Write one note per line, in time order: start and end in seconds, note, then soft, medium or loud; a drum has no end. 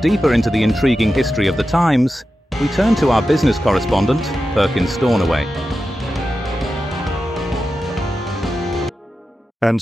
0.00 0.12 D5 medium
0.07 0.22 A#1 medium
0.07 0.23 A#2 medium
0.07 0.23 F3 medium
0.07 0.16 D4 medium
0.07 0.17 G4 medium
0.07 0.17 G#4 medium
0.07 0.17 C5 medium
0.07 snare soft
0.07 closed hi-hat medium
0.12 0.27 F5 medium
0.24 0.51 D2 medium
0.24 0.51 A#2 medium
0.24 0.51 G3 medium
0.24 0.41 D5 medium
0.24 kick medium
0.24 snare medium
0.24 closed hi-hat medium
0.44 0.58 F5 loud
0.53 0.68 F2 medium
0.53 0.69 A#2 medium
0.53 0.69 G3 medium
0.53 0.58 G#4 soft
0.53 0.59 C5 soft
0.53 snare soft
0.53 closed hi-hat medium
0.58 0.70 D4 medium
0.58 0.71 D5 medium
0.62 0.71 G4 medium
0.62 0.71 G#4 medium
0.62 0.71 C5 medium
0.69 0.96 F1 medium
0.69 0.96 F2 medium
0.69 0.97 C3 medium
0.69 kick medium
0.69 closed hi-hat medium
0.73 0.87 F5 medium
0.88 1.02 D5 medium
0.98 1.13 D2 medium
0.98 1.14 F2 medium
0.98 1.14 C3 medium
0.98 1.03 A4 soft
0.98 1.04 D5 soft
0.98 snare soft
0.98 closed hi-hat medium
1.05 1.16 D#4 medium
1.05 1.16 G4 soft
1.05 1.16 A4 soft
1.05 1.16 D5 medium
1.05 1.91 D#5 medium
1.15 1.41 C2 medium
1.15 1.42 F2 medium
1.15 1.43 D3 medium
1.15 kick medium
1.15 snare loud
1.15 closed hi-hat medium
1.44 1.59 A1 medium
1.44 1.60 F2 medium
1.44 1.60 D3 medium
1.44 1.49 A4 soft
1.44 1.50 D5 soft
1.44 snare soft
1.44 closed hi-hat medium
1.52 1.61 D#4 medium
1.52 1.61 G4 medium
1.52 1.61 A4 medium
1.52 1.61 D5 medium
1.60 kick loud
1.60 crash medium
2.52 2.78 A#1 medium
2.52 2.79 A#2 medium
2.52 2.79 F3 medium
2.52 2.85 C4 medium
2.52 2.85 D4 medium
2.52 2.85 G4 medium
2.52 2.86 G#4 medium
2.52 kick medium
2.52 snare soft
2.52 crash loud
2.81 2.96 A#1 medium
2.81 2.96 A#2 medium
2.81 2.97 F3 medium
2.81 3.43 F4 medium
2.81 2.86 G#4 soft
2.81 2.86 C5 soft
2.81 snare soft
2.81 ride medium
2.89 2.98 D4 medium
2.89 2.98 G4 medium
2.89 2.98 G#4 medium
2.89 2.99 C5 medium
2.97 3.24 D2 medium
2.97 3.24 A#2 medium
2.97 3.25 G3 medium
2.97 3.55 C4 medium
2.97 3.55 D4 medium
2.97 3.55 G4 medium
2.97 3.55 G#4 medium
2.97 kick medium
2.97 snare loud
2.97 ride medium
3.26 3.41 F2 medium
3.26 3.42 A#2 medium
3.26 3.43 G3 medium
3.26 3.31 G#4 soft
3.26 3.32 C5 soft
3.26 snare soft
3.26 ride medium
3.36 3.44 D4 medium
3.36 3.44 G4 medium
3.36 3.44 G#4 medium
3.36 3.44 C5 medium
3.43 3.69 D#2 medium
3.43 3.70 A#2 medium
3.43 3.71 F3 medium
3.43 3.73 G#4 medium
3.43 kick medium
3.43 snare soft
3.43 ride medium
3.71 3.86 A#1 medium
3.71 3.88 A#2 medium
3.71 3.88 F3 medium
3.71 3.81 D4 medium
3.71 3.81 G4 medium
3.71 3.82 G#4 medium
3.71 3.82 C5 medium
3.71 snare soft
3.71 ride medium
3.75 4.18 F4 medium
3.88 4.15 D2 medium
3.88 4.15 A#2 medium
3.88 4.16 G3 medium
3.88 kick medium
3.88 snare loud
3.88 ride medium
4.18 4.32 D2 medium
4.18 4.33 A#2 medium
4.18 4.33 G3 medium
4.18 4.64 C#4 medium
4.18 4.23 G#4 soft
4.18 4.24 C5 soft
4.18 snare soft
4.18 ride medium
4.26 4.34 D4 medium
4.26 4.34 G4 medium
4.26 4.35 G#4 medium
4.26 4.35 A#4 medium
4.33 4.60 D#2 medium
4.33 4.61 D#3 medium
4.33 4.61 A#3 medium
4.33 4.67 C4 medium
4.33 4.67 C#4 medium
4.33 4.67 F4 medium
4.33 4.67 G4 medium
4.33 kick medium
4.33 ride medium
4.63 4.78 C3 medium
4.63 4.78 D#3 medium
4.63 4.79 A#3 medium
4.63 5.24 A#3 medium
4.63 4.68 G4 soft
4.63 4.69 C5 soft
4.63 snare soft
4.63 ride medium
4.72 4.80 C#4 medium
4.72 4.81 F4 medium
4.72 4.81 G4 medium
4.72 4.81 C5 medium
4.79 5.06 A#2 medium
4.79 5.06 D#3 medium
4.79 5.07 C4 medium
4.79 5.37 C4 medium
4.79 5.38 C#4 medium
4.79 5.38 F4 medium
4.79 5.38 A#4 medium
4.79 kick medium
4.79 snare loud
4.79 ride medium
5.09 5.23 G2 medium
5.09 5.24 D#3 medium
5.09 5.24 C4 medium
5.09 5.14 G4 soft
5.09 5.14 C#5 soft
5.09 snare soft
5.09 ride medium
5.16 5.25 C#4 medium
5.16 5.25 F4 medium
5.16 5.25 G4 medium
5.16 5.25 A#4 medium
5.25 5.51 C#2 medium
5.25 5.52 D#3 medium
5.25 5.53 A#3 medium
5.25 6.59 A#3 medium
5.25 kick medium
5.25 ride medium
5.54 5.68 D#2 medium
5.54 5.69 D#3 medium
5.54 5.70 A#3 medium
5.54 5.63 C#4 medium
5.54 5.63 F4 medium
5.54 5.63 G4 medium
5.54 5.63 D#5 medium
5.54 snare soft
5.54 ride medium
5.70 5.97 G2 medium
5.70 5.98 D#3 medium
5.70 5.98 C4 medium
5.70 kick medium
5.70 snare loud
5.70 ride medium
5.99 6.13 C2 medium
5.99 6.15 D#3 medium
5.99 6.15 C4 medium
5.99 6.05 G4 soft
5.99 6.05 C#5 medium
5.99 snare soft
5.99 ride medium
6.07 6.16 C#4 medium
6.07 6.16 F4 medium
6.07 6.16 G4 medium
6.07 6.16 C5 medium
6.15 6.42 A#1 medium
6.15 6.43 A#2 medium
6.15 6.43 F3 loud
6.15 6.49 G#3 medium
6.15 6.49 C4 medium
6.15 6.49 D4 medium
6.15 6.49 G4 loud
6.15 kick medium
6.15 snare soft
6.15 ride medium
6.44 6.59 A#1 medium
6.44 6.60 A#2 medium
6.44 6.61 F3 medium
6.44 6.49 G#4 medium
6.44 6.50 C5 medium
6.44 snare soft
6.44 ride medium
6.51 6.60 D4 medium
6.51 6.61 G4 medium
6.51 6.61 G#4 medium
6.51 6.61 C5 medium
6.61 6.87 D2 medium
6.61 6.88 A#2 medium
6.61 6.89 G3 medium
6.61 7.19 G#3 medium
6.61 7.19 C4 medium
6.61 7.19 D4 medium
6.61 7.19 G4 loud
6.61 kick medium
6.61 snare loud
6.61 ride medium
6.90 7.05 F2 loud
6.90 7.05 A#2 medium
6.90 7.06 G3 medium
6.90 6.94 G#4 medium
6.90 6.95 C5 medium
6.90 snare soft
6.90 ride medium
6.97 7.06 D4 medium
6.97 7.07 G4 medium
6.97 7.07 G#4 medium
6.97 7.07 C5 medium
7.06 7.33 D#2 medium
7.06 7.33 A#2 medium
7.06 7.33 F3 medium
7.06 7.51 A#4 medium
7.06 kick medium
7.06 ride medium
7.35 7.51 A#1 medium
7.35 7.51 A#2 medium
7.35 7.51 F3 medium
7.35 7.44 D4 medium
7.35 7.44 G4 medium
7.35 7.44 G#4 medium
7.35 7.44 D5 medium
7.35 snare soft
7.35 ride medium
7.52 7.78 D2 medium
7.52 7.79 A#2 medium
7.52 7.79 G3 medium
7.52 7.96 A#4 medium
7.52 kick medium
7.52 snare loud
7.52 ride medium
7.81 7.96 F2 medium
7.81 7.97 A#2 medium
7.81 7.97 G3 medium
7.81 7.85 G#4 soft
7.81 7.86 A#4 soft
7.81 snare soft
7.81 ride medium
7.88 7.97 D4 medium
7.88 7.98 G4 medium
7.88 7.98 G#4 medium
7.88 7.98 D5 medium
7.96 8.24 G#2 medium
7.96 8.24 A#2 medium
7.96 8.24 F3 medium
7.96 8.30 G#3 medium
7.96 8.30 C4 medium
7.96 8.30 D4 medium
7.96 8.30 F4 medium
7.96 8.42 G4 medium
7.96 kick medium
7.96 ride medium
8.26 8.41 G2 medium
8.26 8.41 A#2 medium
8.26 8.42 F3 medium
8.26 8.31 G#4 soft
8.26 8.31 D5 medium
8.26 snare soft
8.26 ride medium
8.34 8.43 D4 medium
8.34 8.43 G4 medium
8.34 8.43 G#4 medium
8.34 8.43 C5 medium
8.42 8.69 F2 medium
8.42 8.70 A#2 medium
8.42 8.70 G3 medium
8.42 8.89 G#3 medium
8.42 8.89 C4 medium
8.42 8.89 D4 medium
8.42 8.89 F4 loud
8.42 8.89 G4 medium
8.42 kick medium
8.42 snare loud
8.42 ride medium
8.72 8.87 D2 medium
8.72 8.87 A#2 medium
8.72 8.87 G3 medium
8.72 8.77 G#4 soft
8.72 8.77 C5 soft
8.72 snare soft
8.72 ride medium
8.81 8.89 D4 medium
8.81 8.89 G4 medium
8.81 8.89 G#4 medium
8.81 8.89 C5 medium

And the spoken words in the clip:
deeper into the intriguing history of The Times, we turn to our business correspondent, Perkins Stornoway. And